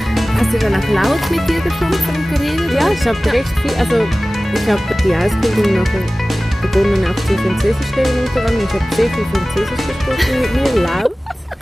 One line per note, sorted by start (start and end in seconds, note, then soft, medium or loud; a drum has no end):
0.06 0.26 A2 medium
0.06 0.17 G#4 medium
0.06 kick medium
0.17 0.28 E4 medium
0.17 snare loud
0.17 ride medium
0.28 0.58 A2 medium
0.28 0.38 A4 medium
0.28 kick medium
0.38 0.50 C#5 medium
0.38 ride medium
0.50 0.61 B4 medium
0.60 1.23 C#3 medium
0.60 0.72 C#5 medium
0.60 kick medium
0.60 ride loud
0.72 0.83 A4 medium
0.82 0.94 B4 medium
0.82 ride medium
0.94 1.05 C#5 medium
1.04 1.15 G#4 medium
1.04 snare loud
1.04 ride medium
1.16 1.27 G#4 medium
1.26 1.47 F#2 medium
1.26 1.38 B4 medium
1.26 ride medium
1.38 1.48 E5 medium
1.48 1.78 E2 medium
1.48 1.60 B4 medium
1.48 kick loud
1.48 ride medium
1.60 1.70 C#5 medium
1.70 1.81 G#4 medium
1.70 ride medium
1.81 2.32 E3 medium
1.81 1.92 A4 medium
1.81 kick medium
1.92 2.04 G#4 medium
1.92 snare loud
1.92 ride medium
2.04 2.15 B4 medium
2.04 snare soft
2.14 2.26 C#5 medium
2.14 ride medium
2.26 2.37 B4 medium
2.36 2.98 E2 medium
2.36 2.48 G#4 medium
2.36 kick medium
2.36 ride medium
2.48 2.58 B4 medium
2.48 snare soft
2.58 2.68 G#4 medium
2.58 ride medium
2.69 2.80 B4 medium
2.69 snare soft
2.80 2.91 G#4 medium
2.80 snare loud
2.80 ride medium
2.91 3.00 B4 medium
2.91 snare soft
3.01 3.22 E2 medium
3.01 3.12 C#5 medium
3.01 kick medium
3.01 ride medium
3.13 3.23 G#4 medium
3.13 snare soft
3.23 3.54 E2 medium
3.23 3.35 B4 medium
3.23 kick loud
3.23 ride loud
3.35 3.45 C#5 medium
3.45 3.56 B4 medium
3.45 ride medium
3.57 3.77 E2 medium
3.57 3.68 G#4 medium
3.57 kick medium
3.68 3.79 E4 medium
3.68 snare loud
3.68 ride loud
3.79 4.08 E3 medium
3.79 3.90 G#4 medium
3.79 kick medium
3.90 4.00 C#5 medium
3.90 ride medium
4.00 4.11 B4 medium
4.11 4.73 G#2 medium
4.11 4.22 C#5 medium
4.11 kick medium
4.11 ride medium
4.23 4.33 A4 medium
4.34 4.44 B4 medium
4.34 ride medium
4.45 4.55 C#5 medium
4.55 4.65 G#4 medium
4.55 snare loud
4.55 ride medium
4.66 4.77 G#4 medium
4.66 snare soft
4.77 4.96 B1 medium
4.77 4.87 B4 medium
4.77 ride medium
4.88 4.99 E5 medium
4.99 5.29 A1 medium
4.99 5.10 B4 medium
4.99 kick loud
4.99 ride medium
5.09 5.20 C#5 medium
5.19 5.31 G#4 medium
5.19 ride medium
5.31 5.82 A2 medium
5.31 5.42 A4 medium
5.31 kick medium
5.42 5.53 G#4 medium
5.42 snare loud
5.42 ride medium
5.53 5.64 B4 medium
5.64 5.75 C#5 medium
5.64 ride medium
5.75 5.85 B4 medium
5.85 6.47 A1 medium
5.85 5.96 A4 medium
5.85 kick medium
5.85 ride medium
5.96 6.08 B4 medium
6.08 6.19 G#4 medium
6.08 ride medium
6.20 6.29 B4 medium
6.29 6.41 G#4 medium
6.29 snare loud
6.29 ride medium
6.41 6.52 B4 medium
6.52 6.71 A1 medium
6.52 6.62 C#5 medium
6.52 kick medium
6.52 ride medium
6.63 6.73 G#4 medium
6.73 7.03 A1 medium
6.73 6.84 B4 medium
6.73 kick loud
6.73 ride medium
6.84 6.95 C#5 medium
6.95 7.06 B4 medium
6.95 ride medium
7.06 7.26 A1 medium
7.06 7.17 G#4 medium
7.06 kick medium
7.17 7.27 E4 medium
7.17 snare loud
7.17 ride medium
7.28 7.57 A2 medium
7.28 7.38 A4 medium
7.28 kick medium
7.28 snare soft
7.38 7.49 C#5 medium
7.38 ride medium
7.50 7.60 B4 medium
7.60 8.22 C#2 medium
7.60 7.72 C#5 medium
7.60 kick medium
7.60 ride medium
7.72 7.83 A4 medium
7.82 7.93 B4 medium
7.82 ride medium
7.93 8.04 C#5 medium
8.05 8.14 G#4 medium
8.05 snare loud
8.05 ride medium
8.15 8.26 G#4 medium
8.26 8.46 F#1 medium
8.26 8.37 B4 medium
8.26 ride medium
8.37 8.48 E5 medium
8.48 8.77 E1 medium
8.48 8.59 B4 medium
8.48 kick loud
8.48 ride medium
8.59 8.70 C#5 medium
8.59 snare soft
8.70 8.80 G#4 medium
8.70 ride medium
8.80 9.31 E2 medium
8.80 8.92 A4 medium
8.80 kick medium
8.92 9.02 G#4 medium
8.92 snare loud
8.92 ride medium
9.02 9.13 B4 medium
9.02 snare soft
9.13 9.24 C#5 medium
9.13 ride medium
9.24 9.35 B4 medium
9.35 9.96 E1 medium
9.35 9.46 A4 medium
9.35 kick medium
9.35 ride medium
9.46 9.56 B4 medium
9.57 9.68 G#4 medium
9.57 ride medium
9.68 9.78 B4 medium
9.78 9.90 A4 medium
9.78 snare medium
9.78 ride medium
9.90 10.00 C#5 medium
10.00 10.20 E1 medium
10.00 10.10 D5 medium
10.00 kick medium
10.00 ride medium
10.11 10.22 A4 medium
10.11 snare soft
10.22 10.52 E1 medium
10.22 10.33 B4 medium
10.22 kick loud
10.22 ride medium
10.33 10.43 C#5 medium
10.44 10.55 B4 medium
10.44 ride medium
10.55 10.75 E1 medium
10.55 10.65 G#4 medium
10.55 kick medium
10.65 10.76 E4 medium
10.65 snare loud
10.65 ride medium
10.76 11.02 E2 medium
10.76 10.87 A4 medium
10.76 kick medium
10.87 10.99 C#5 medium
10.87 ride medium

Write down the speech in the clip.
Hast du dann auch laut mit dir geschumpfen und geredet? Ja, oder? ich habe recht viel, also ich habe die Ausbildung nachher begonnen auch zur Französischlehrerin unter anderem. Ich habe sehr viel Französisch gesprochen mit mir, laut